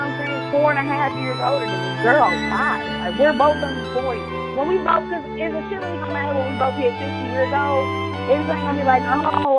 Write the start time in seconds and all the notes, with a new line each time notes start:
Already playing: A4
0.00 C3 E4 A6
0.26 E4 A4 F6
0.42 E6
0.54 C3 D6
0.83 E4 A4
0.98 C6
1.11 C3 E6
1.39 E4 A4
1.68 C3 G6
1.96 E4 A4 A6
2.24 D2 D4 A4 B6
2.53 D4 A4 A6
2.83 D2 F#6
3.11 D4 A4
3.40 E2 G6
3.70 G4 C5
3.84 E6
3.99 E2 D6
4.28 G4 C5 C6
4.59 D2 F#4 A4 A5
4.90 F#4 A4
5.19 D2 A4
5.50 G4 A4
5.79 G2 D4 B4 D5
6.10 E5
6.38 A4 F#5
6.98 G2 E4 G5
7.27 A5
7.43 B5
7.56 G4 C6
8.13 F#2 D4 B4 F#5
8.42 G5
8.56 B5
8.71 C4 A4 A5
9.01 D4
9.28 G2 G4 B5